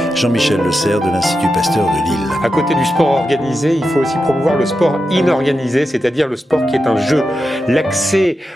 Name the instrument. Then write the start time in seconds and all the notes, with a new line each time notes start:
grand piano
Already playing: E3 C4 D5
0.37 D3 C5
0.59 B4
0.81 E3
1.01 G5
1.23 F3 D4 F5
1.44 A5
1.66 E3 G5
1.88 A5
2.09 G3
2.30 C6
2.53 F3 D4 B5
2.74 A5
2.95 E3 G5
3.17 F5
3.39 D3
3.82 E3 E4 E5
4.04 G5
4.16 F3
4.26 E5
4.48 G3 F4 D5
4.70 B4
4.83 D3
4.93 B4
5.15 C3 E4 G4 C5
6.51 C3 D#5
6.62 F5
6.73 G5
6.84 F5
6.95 D#5
7.06 C5
7.17 C4 D#4 G4 D5
7.29 A#4
7.39 C5
7.51 D5
7.62 D#5
7.73 C5
7.84 G2 D5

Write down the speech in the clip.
Jean-Michel Le Serre de l'Institut Pasteur de Lille. À côté du sport organisé, il faut aussi promouvoir le sport inorganisé, c'est-à-dire le sport qui est un jeu. L'accès